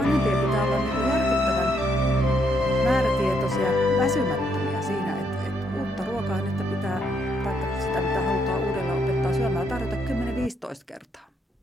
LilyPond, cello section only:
\new Staff \with { instrumentName = "Cello section" } { \clef bass \time 4/4 \key c \major \tempo 4 = 69 c4 c4 c4 c4 | g,4 g,4 g,4 g,4 | c4 c4 c4 c4 | }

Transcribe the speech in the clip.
vanhempien pitää olla niin kuin järkyttävän määrätietoisia, väsymättömiä siinä, että, että uutta ruoka-ainetta pitää, tai sitä mitä halutaan uudelleen opettaa syömään, tarjota 10-15 kertaa.